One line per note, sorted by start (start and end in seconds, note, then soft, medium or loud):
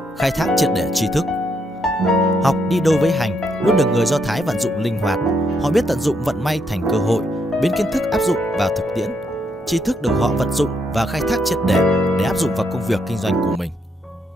0.00 0.38 A#2 soft
0.00 0.39 F3 soft
0.00 0.41 C4 soft
0.00 0.42 D4 soft
0.00 0.38 F4 soft
0.00 0.44 G#4 medium
0.00 0.42 A#4 medium
0.00 0.19 C5 medium
0.20 0.43 E5 medium
0.37 2.00 A2 soft
0.37 2.00 F#3 soft
0.42 2.02 B3 soft
0.42 2.04 C#4 soft
0.42 2.00 C#5 medium
0.46 2.06 A4 soft
0.46 2.01 B4 medium
0.46 1.21 F#5 medium
1.28 1.81 F#5 medium
1.84 2.06 A5 medium
1.99 3.62 F#2 soft
1.99 3.60 F#3 soft
1.99 3.63 G#3 soft
2.04 3.64 E4 soft
2.04 3.64 A#4 soft
2.04 2.89 C#5 medium
2.04 3.41 E5 medium
2.08 2.88 A#5 medium
2.90 3.43 C#5 medium
3.42 3.64 E5 medium
3.60 5.23 B2 soft
3.60 5.24 F#3 soft
3.60 5.24 A3 soft
3.64 5.00 D4 soft
3.64 5.22 F#4 medium
3.64 5.23 A4 medium
3.64 5.01 B4 soft
3.69 4.42 D5 medium
4.51 5.04 C#5 medium
5.02 5.24 D4 soft
5.02 6.58 G#4 soft
5.02 6.58 B4 medium
5.21 6.84 E2 soft
5.21 6.82 E3 soft
5.21 6.85 G#3 soft
5.25 6.86 D4 soft
5.25 6.85 F#4 medium
6.82 10.06 A2 medium
6.82 10.06 E3 soft
6.82 10.06 B3 soft
6.82 10.07 C#4 soft
6.86 10.08 F#4 medium
7.52 7.65 D#5 medium
7.73 7.96 E5 medium
7.93 8.20 C#5 medium
8.12 8.29 A4 medium
8.36 8.47 B4 medium
8.54 9.27 C#5 medium
8.87 9.43 B4 soft
9.28 9.91 A4 soft
9.67 10.23 G#4 soft
10.07 11.68 C#2 medium
10.07 11.65 C#3 medium
10.07 11.20 B3 soft
10.07 11.19 E4 medium
10.07 11.18 G4 medium
11.20 11.68 B3 medium
11.20 11.68 E4 soft
11.20 11.67 G4 medium
11.20 11.68 B4 medium
11.63 13.26 F#2 medium
11.63 13.28 C#3 soft
11.69 13.29 A#3 soft
11.69 11.73 E4 soft
11.75 12.48 E4 medium
11.75 13.32 G4 medium
11.75 12.48 A#4 medium
11.75 12.48 C#5 medium
11.75 12.48 E5 medium
13.26 13.55 B2 soft
13.26 13.55 F#3 soft
13.26 13.55 A3 soft
13.26 13.55 C#4 soft
13.30 13.55 D4 soft
13.30 13.55 E4 medium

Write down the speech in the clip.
Khai thác triệt để tri thức. Học đi đôi với hành luôn được người Do Thái vận dụng linh hoạt. Họ biết tận dụng vận may thành cơ hội, biến kiến thức áp dụng vào thực tiễn. Tri thức được họ vận dụng và khai thác triệt để để áp dụng vào công việc kinh doanh của mình.